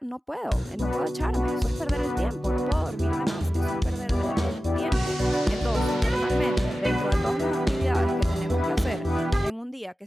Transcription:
0.52 B1 D3 B3 F#4, kick, closed hi-hat
0.66 closed hi-hat
0.79 B1 B3 D4 F#4 B4, closed hi-hat
0.93 closed hi-hat
1.07 closed hi-hat
1.20 B1, closed hi-hat
1.34 B1 B3 D4 F#4 B4, closed hi-hat
1.48 closed hi-hat
1.62 B1, kick, closed hi-hat
1.75 closed hi-hat
1.89 B1 B3 D4 F#4 B4, kick, closed hi-hat
2.03 B3 D4 F#4 B4, closed hi-hat
2.17 B1, closed hi-hat
2.31 closed hi-hat
2.44 B1 B3 D4 F#4 B4, closed hi-hat
2.58 B3 D4 F#4 B4, closed hi-hat
2.72 E2 G3 E4, kick, closed hi-hat
2.86 closed hi-hat
2.99 E2 B3 E4 G4 B4, closed hi-hat
3.13 closed hi-hat
3.27 snare
3.41 E2, closed hi-hat
3.54 E2 B3 E4 G4 B4, closed hi-hat
3.68 closed hi-hat
3.82 E2, kick, closed hi-hat
3.96 closed hi-hat
4.09 E2 B3 E4 G4 D5, kick, closed hi-hat
4.23 B3 E4 G4 C#5, closed hi-hat
4.37 E2, snare
4.51 closed hi-hat
4.64 E2 B3 E4 G4 D5, closed hi-hat
4.78 B3 E4 G4 B4, closed hi-hat
4.92 B1 D3 B3 F#4, kick, crash, downlifter
5.06 F#4, closed hi-hat
5.19 B1 B3 D4 F#4 B4 D5, closed hi-hat
5.33 D5, closed hi-hat
5.47 D5, kick, snare
5.61 B1 D5, closed hi-hat
5.75 B1 B3 D4 F#4 A4 B4, closed hi-hat
5.88 D5, closed hi-hat
6.02 B1 D3 B4, kick, closed hi-hat
6.16 F#4, closed hi-hat
6.30 B1 B3 D4 F#4 B4 D5, closed hi-hat
6.43 D5, closed hi-hat
6.57 B1 D5, kick, snare
6.64 A4
6.71 D5, closed hi-hat
6.85 B1 B3 D4 F#4 B4, open hi-hat
6.98 D3, closed hi-hat
7.12 E2 E3 D4 G4, kick, closed hi-hat
7.26 G4, closed hi-hat
7.40 E2 B3 E4 G4 B4 E5, closed hi-hat
7.53 E5, closed hi-hat
7.67 E5, kick, snare
7.81 E2 E5, closed hi-hat
7.95 E2 B3 E4 F#4 G4 B4, closed hi-hat
8.09 E5, closed hi-hat
8.22 E2 E3 E4, kick, closed hi-hat
8.36 G4, closed hi-hat
8.50 E2 B3 E4 G4 B4 E5, closed hi-hat
8.64 E5, closed hi-hat
8.77 E2 E5, kick, snare
8.91 E5, closed hi-hat
9.05 E2 B3 E4 G4 B4, open hi-hat
9.19 E3, closed hi-hat
9.32 G1 D3 B3 G4, kick, closed hi-hat
9.46 G4, closed hi-hat

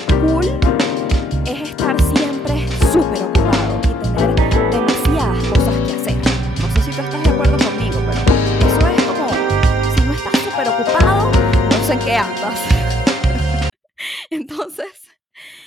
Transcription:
Already playing: F3 G3 B3 D4 F4 G4 G#4 A4
0.08 C2 D#3 G3 A#3 C4 G4, kick, closed hi-hat
0.28 closed hi-hat
0.42 closed hi-hat
0.62 C#3 G3 A#3 C4 F4, kick, closed hi-hat
0.68 D#3
0.80 snare
0.97 closed hi-hat
1.10 muted fingered electric bass stroke, kick, snare, closed hi-hat
1.31 C#2, closed hi-hat
1.46 closed hi-hat
1.65 closed hi-hat
1.78 D#3 G3 A#3 C4, muted fingered electric bass stroke, closed hi-hat
1.82 G4
1.99 D#2, kick, closed hi-hat
2.16 snare
2.33 closed hi-hat
2.47 B1, closed hi-hat
2.67 snare, closed hi-hat
2.81 A#1 F3 G#3 A#3 C#4 G#4, kick, closed hi-hat
3.02 closed hi-hat
3.15 closed hi-hat
3.34 G#1 F3 G#3 A#3 C#4, kick, closed hi-hat
3.38 E4
3.45 F4
3.53 snare
3.70 closed hi-hat
3.83 muted fingered electric bass stroke, kick, closed hi-hat
4.04 A#1, closed hi-hat
4.17 A1 E3 A3 B3 C#4, closed hi-hat
4.21 G4
4.37 G3 D#4, kick, closed hi-hat
4.51 E3 G3 A3 B3 C#4 E4 A4, kick, closed hi-hat
4.72 B3 G4, closed hi-hat
4.88 snare
5.05 A1, kick, closed hi-hat
5.19 A#1, closed hi-hat
5.40 snare, closed hi-hat
5.55 A1 C#3 G3 B3 C#4 G4, kick, crash
5.88 closed hi-hat
6.08 B1, closed hi-hat
6.23 B1, snare, closed hi-hat
6.43 closed hi-hat
6.56 A1, snare, closed hi-hat
6.76 kick, closed hi-hat
6.92 closed hi-hat
7.11 closed hi-hat
7.24 G3 B3 C#4, muted fingered electric bass stroke, kick, closed hi-hat
7.45 C#2, kick, closed hi-hat
7.59 snare, closed hi-hat
7.78 A1, closed hi-hat
7.92 A1, closed hi-hat
8.12 snare, closed hi-hat
8.27 G#1 G3 A#3 C4 D#4 G4 C5 A#5, kick, crash
8.31 G#4
8.46 closed hi-hat
8.61 G3 A#3 C4 D#4, kick, closed hi-hat
8.65 A4
8.71 A#4
8.81 kick, closed hi-hat
8.96 A#3 C#4 F4, snare
9.15 closed hi-hat
9.28 C4 D#4 G4, muted fingered electric bass stroke, snare, closed hi-hat
9.50 G1, closed hi-hat
9.63 G#1, kick, closed hi-hat
9.83 closed hi-hat
9.97 A#1, kick, closed hi-hat
10.18 closed hi-hat
10.34 snare
10.50 F5 G#5, closed hi-hat
10.65 F5, closed hi-hat
10.86 C5 D#5, snare, closed hi-hat
10.99 G#1 F#3 A#3 C4 F4 C5 F5, kick, closed hi-hat
11.03 G#4
11.20 closed hi-hat
11.33 F#3 A#3 C4 F4 A#4, kick, closed hi-hat
11.53 kick, closed hi-hat
11.71 snare
11.88 closed hi-hat
12.01 closed hi-hat
12.22 closed hi-hat
12.37 closed hi-hat
12.56 closed hi-hat
12.70 A#1, kick, closed hi-hat
12.90 closed hi-hat
13.07 snare
13.24 C2, kick, closed hi-hat
13.38 D2, open hi-hat
13.59 snare, closed hi-hat

